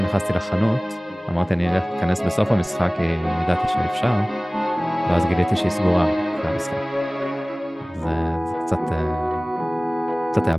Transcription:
Already playing: D#4
0.00 G#1 G#2 D#4 G#4 C5 D#5
0.28 G#4
0.56 D#3
0.82 G#2 G#4
1.09 F#2 D#4
1.37 E2 G#4 G#5
1.64 C#2 C#3 E4 G#4 C#5 F#5
1.90 C#2 E4 G#4 C#5
2.17 C#2 G#3 E4 G#4 C#5 E5
2.44 C#2 E4 F#4 G#4 C#5
2.70 C#2 E4 G#4 C#5 D#5
2.96 C#2 E4 G#4 C#5 E5
3.22 C#2 C#3 D#4 G#4 C5 F#5
3.49 C#2 D#4 G#4 C5
3.75 C#2 G#3 D#4 G#4 C5
4.00 C#2 D#4 G#4 C5
4.27 C#2 D#4 G#4 C5
4.52 C#2 D#4 G#4 C5 A5
4.79 E1 E2 E3 E4 G#4 C#5 G#5
5.05 E4
5.31 E4 G#4 F#5
5.57 G#1 G#2 D#4 F#4 G#4 C5 D#5
5.84 C4
6.11 F#4 G#4
6.38 C#2 C#3 E4 G#4 C#5
6.93 G#3
7.20 F#4 G#4
7.47 E4
7.75 D#4 G#4
8.02 E1 E2 E3 B3 E4 G#4 B4 G#5
8.29 E4
8.55 E4 G#4 B4
8.81 D#2 D#3 F#4 F#5
9.06 B3
9.32 F#4 B4
9.58 E1 E2 E3 E4 G#4 G#5
9.83 E4
10.08 E4 G#4 B4
10.34 B1 B2 E5

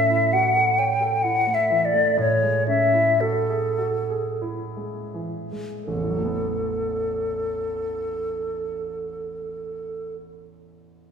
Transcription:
Already playing: A2 A3 C#4 E5
0.10 E4
0.33 F#4 F#5
0.56 A4
0.78 C#5 G5
1.01 A4
1.23 E4 F#5
1.46 A3
1.54 E5
1.70 E3
1.85 D5
1.94 A3
2.17 A2 C#5
2.42 G#3
2.68 C#4 E5
2.94 E4
3.21 F#4 A4
3.49 G#4
3.78 F#4
4.10 G#4
4.42 E4
4.76 G#3
5.14 E3
5.52 G#3
5.84 A1 A4
5.95 E2
6.03 E3
6.10 F#3
6.17 A3
6.25 B3

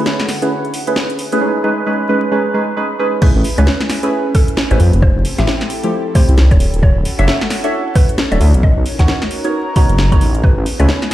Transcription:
Already playing: D3 A3 D4 E4 F#4 A4 C#5 E5 F#5
0.06 snare
0.20 snare, closed hi-hat
0.29 snare, open hi-hat
0.42 A3 C#4 E4 G#4 B4, closed hi-hat
0.65 closed hi-hat
0.74 open hi-hat
0.87 A3 C#4 E4 G#4 B4, closed hi-hat
0.96 snare
1.10 closed hi-hat
1.19 open hi-hat
1.32 A3 C#4 E4 G#4 B4, closed hi-hat
1.41 G#3 C#4 D#4 G#4 B4
1.64 G#3 C#4 D#4 G#4 B4
1.86 G#3 C#4 D#4 G#4 B4
2.09 G#3 C#4 D#4 G#4 B4
2.32 G#3 C#4 D#4 G#4 B4
2.54 G#3 C#4 D#4 G#4 B4
2.77 G#3 C#4 D#4 G#4 B4
2.99 G#3 C#4 D#4 G#4 B4
3.22 A3 C#4 E4 G#4 B4, kick, crash
3.34 A1 B4
3.40 G#5, open hi-hat
3.58 C#2 A3 C#4 E4 G#4 B4 C#5, closed hi-hat
3.67 snare
3.81 snare, closed hi-hat
3.90 snare, open hi-hat
4.03 A3 C#4 E4 G#4 B4, closed hi-hat
4.35 A4, kick, open hi-hat
4.48 closed hi-hat
4.57 snare
4.71 A1 A3 C#4 E4 G#4 B4 C5, closed hi-hat
4.79 F2 C4 E4 G4 A4, open hi-hat
4.93 F1 G5, closed hi-hat
5.02 C5, kick
5.10 A4
5.16 F1
5.25 open hi-hat
5.38 A1 F3 A3 C4 E4 G4 E5, snare, closed hi-hat
5.47 snare
5.61 snare, closed hi-hat
5.70 open hi-hat
5.83 F3 A3 C4 E4 G4, closed hi-hat
6.15 F3 A3 C4 E4 G4 C5, kick, open hi-hat
6.29 C2, closed hi-hat
6.38 snare
6.51 D1 C#5, kick, closed hi-hat
6.60 C#4 F#4 A4, open hi-hat
6.69 C#5 F#5
6.74 D1, closed hi-hat
6.83 C#5, kick
6.96 D1
7.05 open hi-hat
7.19 F#1 D4 F#4 A4 C#5 E5, closed hi-hat
7.28 snare
7.41 snare, closed hi-hat
7.50 snare, open hi-hat
7.64 D4 F#4 A4 C#5 E5, closed hi-hat
7.95 B4, kick, open hi-hat
8.09 closed hi-hat
8.18 snare
8.32 D1 D4 F#4 A4 C#5 D5 E5, closed hi-hat
8.40 D2, open hi-hat
8.54 B1, closed hi-hat
8.63 D#4 A#4 D#5, kick
8.77 B1
8.86 open hi-hat
8.99 D#2 B3 D#4 F#4 A#4 C#5 F#5, kick, snare, closed hi-hat
9.08 snare
9.22 A#5, snare, closed hi-hat
9.31 open hi-hat
9.44 B3 D#4 F#4 A#4 C#5, closed hi-hat
9.76 B3 D#4 F#4 A#4 C#5 A#5, kick, open hi-hat
9.89 F#1, closed hi-hat
9.98 snare
10.12 B3 D#4 F#4 A#4 C#5 A#5, kick, closed hi-hat
10.21 A1, open hi-hat
10.35 closed hi-hat
10.43 B3 C#4 E4 G#4 B4, kick
10.57 A1
10.66 G#5, open hi-hat
10.73 B4
10.80 C#2 A3 C#4 E4 G#4 B4 C#5, closed hi-hat
10.89 snare
11.02 snare, closed hi-hat

